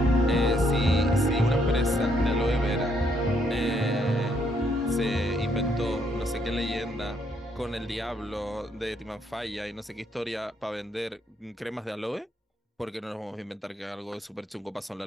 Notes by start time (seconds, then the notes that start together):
Already playing: A#1 C#3 A#3 C4 F4 F5
0.06 A#1 D#4
0.32 A#1
0.59 A#1
0.86 F2
1.13 G#2
1.39 A#2
1.66 A#1
1.93 A#1
2.20 A#1
2.47 A#1
2.73 A#1
3.00 D#2
3.27 G#2
3.54 A#1
3.80 A#2
4.07 A#2
4.34 A#1 C#4 F4 C5
4.61 A#1
4.88 A#1
5.15 F2
5.41 G#2
5.68 A#2
5.95 A#1
6.22 A#1
6.49 A#1
6.75 A#1
7.02 A#1
7.29 D#2
7.56 G#2
7.82 A#2
8.09 A#1
8.36 F2
8.63 A#1 A#4
8.90 A#1
9.16 A#1
9.43 F2
9.70 G#2
9.97 A#2
10.23 A#1
10.50 A#1
10.77 A#1
11.04 A#1
11.31 A#1
11.57 D#2
11.84 G#2
12.11 C#3
12.38 A#1
12.65 A#2